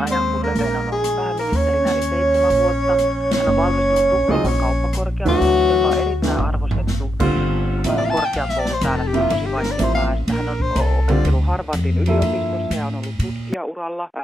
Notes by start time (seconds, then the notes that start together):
Already playing: D#2 G#3 C#4 F#4 A#4
0.07 C4, closed hi-hat
0.12 C5
0.42 A#3 A#4
0.55 A#1 A#3 A#4, open hi-hat
0.90 G#3 G#4
1.04 cross-stick, closed hi-hat
1.37 A#3 A#4, open hi-hat
1.52 D#2 C#4, open hi-hat
1.56 C#5
1.86 snare
2.01 closed hi-hat
2.34 open hi-hat
2.50 A#1, open hi-hat
2.99 cross-stick, closed hi-hat
3.31 C#4 C#5, snare, ride
3.47 F#1
3.96 closed hi-hat
4.13 A#1
4.28 C#2 F#3 C4 D#4 F4 G#4 D#5
4.44 A#1 C#4, open hi-hat
4.48 C#5
4.93 cross-stick, closed hi-hat
5.25 D#2 E3 F#3 A3 D4 F#4, open hi-hat
5.41 D2, open hi-hat
5.90 snare
6.22 E3 A3 D4 F#4, snare
6.38 A1, floor tom
6.71 floor tom
6.87 snare
7.20 G#1 D3 G3 C4 F4, kick, crash
7.35 G1
7.84 A1 C3 F3 A#3 E4, hi-hat pedal, ride
7.98 D5
8.05 F5
8.10 A5
8.17 muted upright bass stroke, ride
8.25 G5
8.33 A#1 F5, ride
8.49 E5, snare
8.59 D5
8.65 snare
8.73 C5
8.81 F1 A#4, hi-hat pedal, ride
8.97 A4
9.07 G4
9.13 C3 F3 A#3 E4, ride
9.21 F4
9.30 G1 E4, ride
9.46 G4
9.58 A#4
9.63 snare
9.71 D5
9.78 A1 C3 F3 A#3 E4, hi-hat pedal, ride
9.84 C5
9.95 F5
10.27 A#1, ride
10.32 A#4
10.60 C5, kick
10.75 C2, hi-hat pedal, ride
10.81 A4
11.08 D3 G3 C4 F4 D5, ride
11.25 D2, ride
11.58 muted upright bass stroke
11.73 F2, hi-hat pedal, ride
12.06 F3 A#3 E4 A4, ride
12.22 G2, ride
12.70 A2, hi-hat pedal, ride
13.03 ride
13.19 A#2, ride